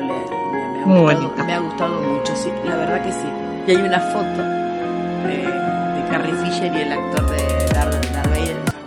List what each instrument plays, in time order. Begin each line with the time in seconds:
Already playing: harp D#4 F#4 G#4 A#4
0.10 harp C#5
0.31 analog synth pad G#3 A#3 C#4, harp A#4
0.53 harp G#4
0.96 harp A#4
1.39 harp G#4
1.81 harp C5
2.03 harp A#4
2.24 harp G#4
2.67 harp F4
2.88 harp G#4
3.74 analog synth pad F3 A3 C4, harp F4
3.96 harp D#4
4.39 harp F4
4.82 harp D#4
5.24 harp F#4
5.46 harp F4
5.67 harp D#4
6.10 harp C#4
6.31 harp F4
6.74 harp A4
6.96 harp C5
7.17 808-style bass D#2, analog synth pad D#3 A#3 C#4 F#4, harp D#5, soft synth lead D#5, kick, closed hi-hat
7.28 closed hi-hat
7.39 harp C#5, closed hi-hat
7.49 closed hi-hat
7.60 closed hi-hat
7.67 808-style bass D#2, kick, closed hi-hat
7.74 closed hi-hat
7.81 harp D#5, closed hi-hat
7.92 closed hi-hat
8.03 soft synth lead F#5, finger snap, snare, closed hi-hat
8.14 closed hi-hat
8.24 808-style bass D#2, harp C#5, kick, closed hi-hat
8.35 closed hi-hat
8.46 closed hi-hat
8.67 808-style bass D#2, harp F5, kick, closed hi-hat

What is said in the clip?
leer. Y me, me ha gustado, me ha gustado mucho, sí, la verdad que sí. Y hay una foto eh, de Carrie Fisher y el actor de Darth, Darth Vader, o sea,